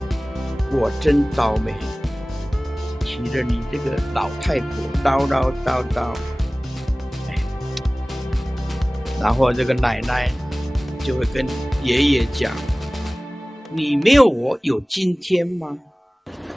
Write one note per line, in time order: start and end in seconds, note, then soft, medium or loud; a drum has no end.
0.00 2.49 E3 medium
0.00 2.49 G3 medium
0.00 2.49 C4 medium
0.00 0.57 G4 medium
0.11 0.31 C2 medium
0.11 0.54 E4 medium
0.11 kick loud
0.11 snare loud
0.11 closed hi-hat medium
0.22 closed hi-hat medium
0.35 0.55 C2 medium
0.35 open hi-hat medium
0.47 closed hi-hat medium
0.59 0.69 C2 medium
0.59 1.02 G4 loud
0.59 2.51 A4 medium
0.59 kick loud
0.59 closed hi-hat loud
0.71 0.81 C2 loud
0.71 closed hi-hat soft
0.84 1.04 C2 medium
0.84 open hi-hat loud
0.96 closed hi-hat soft
1.07 1.27 C2 medium
1.07 1.40 G4 medium
1.07 kick loud
1.07 snare loud
1.07 closed hi-hat medium
1.20 closed hi-hat soft
1.31 1.52 C2 loud
1.31 snare medium
1.31 open hi-hat loud
1.44 1.76 G4 medium
1.44 closed hi-hat medium
1.56 1.76 G1 loud
1.56 kick loud
1.56 closed hi-hat loud
1.68 closed hi-hat medium
1.80 1.90 C2 loud
1.80 2.02 G4 medium
1.80 open hi-hat loud
1.93 closed hi-hat medium
2.04 2.24 G1 medium
2.04 2.47 E4 loud
2.04 kick loud
2.04 snare loud
2.04 closed hi-hat medium
2.17 closed hi-hat medium
2.29 2.49 G1 medium
2.29 open hi-hat loud
2.40 closed hi-hat soft
2.53 2.63 D2 loud
2.53 6.36 D3 medium
2.53 6.36 F3 medium
2.53 6.36 A3 medium
2.53 6.36 F4 medium
2.53 2.96 A4 loud
2.53 kick loud
2.53 closed hi-hat loud
2.65 2.75 D2 medium
2.65 closed hi-hat medium
2.77 2.97 D2 medium
2.77 open hi-hat loud
2.89 closed hi-hat medium
3.01 3.21 D2 medium
3.01 3.33 A4 medium
3.01 kick loud
3.01 snare loud
3.01 closed hi-hat loud
3.13 closed hi-hat medium
3.25 3.46 D2 medium
3.25 open hi-hat loud
3.37 3.70 A4 medium
3.37 closed hi-hat medium
3.49 3.70 D1 medium
3.49 kick loud
3.49 closed hi-hat loud
3.62 closed hi-hat medium
3.74 3.94 D2 medium
3.74 3.95 A4 medium
3.74 open hi-hat loud
3.86 closed hi-hat medium
3.98 4.18 D2 medium
3.98 4.41 F4 loud
3.98 kick loud
3.98 snare loud
3.98 closed hi-hat loud
4.09 closed hi-hat medium
4.21 4.42 D2 medium
4.21 open hi-hat loud
4.34 closed hi-hat medium
4.46 4.56 D2 medium
4.46 4.82 F4 loud
4.46 kick loud
4.46 closed hi-hat loud
4.58 4.69 D2 loud
4.58 closed hi-hat medium
4.71 4.91 D2 medium
4.71 open hi-hat loud
4.83 closed hi-hat medium
4.94 5.15 D2 medium
4.94 5.27 F4 loud
4.94 kick loud
4.94 snare loud
4.94 closed hi-hat loud
5.06 closed hi-hat medium
5.19 5.39 D2 loud
5.19 snare medium
5.19 open hi-hat loud
5.31 5.63 F4 medium
5.31 closed hi-hat medium
5.43 5.63 D1 loud
5.43 kick loud
5.43 closed hi-hat loud
5.55 open hi-hat medium
5.67 5.87 D2 medium
5.67 5.89 G4 medium
5.67 snare medium
5.67 open hi-hat loud
5.79 closed hi-hat medium
5.91 6.11 D2 medium
5.91 6.34 A4 medium
5.91 kick loud
5.91 snare loud
5.91 closed hi-hat loud
6.04 closed hi-hat medium
6.15 6.36 D1 medium
6.15 clap medium
6.15 open hi-hat loud
6.27 closed hi-hat medium
6.39 6.50 C2 loud
6.39 10.23 E3 medium
6.39 10.23 G3 medium
6.39 8.32 C4 medium
6.39 10.23 G4 medium
6.39 kick loud
6.39 snare soft
6.39 closed hi-hat loud
6.52 6.62 C2 medium
6.52 closed hi-hat medium
6.63 6.84 C2 medium
6.63 open hi-hat loud
6.63 high tom medium
6.76 snare soft
6.76 closed hi-hat medium
6.88 7.08 C2 medium
6.88 kick loud
6.88 closed hi-hat loud
7.00 closed hi-hat medium
7.00 high tom medium
7.12 7.33 C2 medium
7.12 snare soft
7.12 open hi-hat loud
7.24 closed hi-hat medium
7.36 7.57 G1 medium
7.36 kick loud
7.36 snare medium
7.36 closed hi-hat medium
7.49 closed hi-hat medium
7.61 7.81 C2 medium
7.61 open hi-hat loud
7.72 closed hi-hat medium
7.85 8.05 C2 medium
7.85 kick loud
7.85 closed hi-hat medium
7.97 closed hi-hat medium
8.09 8.29 C2 medium
8.09 snare medium
8.09 open hi-hat loud
8.21 closed hi-hat medium
8.33 8.43 C2 medium
8.33 10.25 A#3 medium
8.33 kick loud
8.33 snare medium
8.33 closed hi-hat medium
8.46 8.56 C2 loud
8.46 closed hi-hat medium
8.57 8.78 C2 medium
8.57 open hi-hat medium
8.57 high tom medium
8.69 snare medium
8.69 closed hi-hat medium
8.82 9.02 C2 medium
8.82 kick loud
8.82 closed hi-hat loud
8.94 closed hi-hat medium
8.94 high tom medium
9.05 9.26 C2 loud
9.05 snare medium
9.05 open hi-hat loud
9.18 closed hi-hat medium
9.30 9.50 G1 loud
9.30 kick loud
9.30 snare medium
9.30 closed hi-hat medium
9.42 closed hi-hat medium
9.54 9.64 C2 loud
9.54 open hi-hat loud
9.66 closed hi-hat medium
9.78 9.99 G1 medium
9.78 kick loud
9.78 closed hi-hat medium
9.90 closed hi-hat medium
10.02 10.23 G1 medium
10.02 snare medium
10.02 open hi-hat loud
10.15 closed hi-hat medium
10.26 10.37 D2 loud
10.26 14.10 F3 medium
10.26 14.10 A3 medium
10.26 14.10 D4 medium
10.26 14.10 A4 medium
10.26 kick loud
10.26 snare medium
10.26 closed hi-hat loud
10.39 10.49 D2 medium
10.39 closed hi-hat medium
10.51 10.71 D2 medium
10.51 snare medium
10.51 open hi-hat loud
10.51 high tom medium
10.64 closed hi-hat medium
10.75 10.95 D2 medium
10.75 kick loud
10.75 snare medium
10.75 closed hi-hat medium
10.88 closed hi-hat medium
10.88 high tom medium
10.99 11.20 D2 medium
10.99 snare medium
10.99 open hi-hat loud
11.12 closed hi-hat medium
11.23 11.44 D1 medium
11.23 kick loud
11.23 snare medium
11.23 closed hi-hat medium
11.36 closed hi-hat medium
11.48 11.68 D2 medium
11.48 snare medium
11.48 open hi-hat loud
11.61 closed hi-hat soft
11.72 11.92 D2 medium
11.72 kick loud
11.72 snare medium
11.72 closed hi-hat loud
11.85 closed hi-hat medium
11.96 12.16 D2 medium
11.96 snare medium
11.96 open hi-hat loud
12.09 closed hi-hat medium
12.20 12.31 D2 medium
12.20 kick loud
12.20 snare medium
12.20 closed hi-hat medium
12.33 12.43 D2 loud
12.33 snare medium
12.33 closed hi-hat medium
12.44 12.65 D2 medium
12.44 snare loud
12.44 open hi-hat loud
12.44 high tom medium
12.56 snare medium
12.56 closed hi-hat medium
12.56 high tom medium
12.69 12.89 D2 medium
12.69 kick loud
12.69 snare loud
12.69 closed hi-hat medium
12.80 snare medium
12.80 closed hi-hat medium
12.80 high tom medium
12.93 13.13 D2 loud
12.93 snare medium
12.93 open hi-hat loud
13.05 snare medium
13.05 closed hi-hat medium
13.65 high tom medium
13.78 high tom medium
14.02 mid tom medium
14.14 14.21 C2 loud
14.14 14.21 E3 medium
14.14 14.21 G3 medium
14.14 14.21 C4 medium
14.14 14.21 G4 medium
14.14 14.21 G4 loud
14.14 kick loud
14.14 closed hi-hat medium
14.14 crash loud
14.14 downlifter medium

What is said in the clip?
：“我真倒霉，娶了你这个老太婆，唠唠叨叨。”哎，然后这个奶奶就会跟爷爷讲：“你没有我有今天吗？”